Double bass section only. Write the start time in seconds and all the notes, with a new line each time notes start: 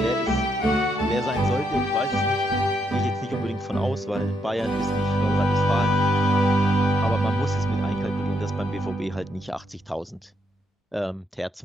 0.28 C2
0.64 D2
1.00 D2
1.37 G1
1.74 G1
2.13 G1
2.52 G1
2.91 G1
3.31 G1
3.72 G1
4.15 G1
4.58 G1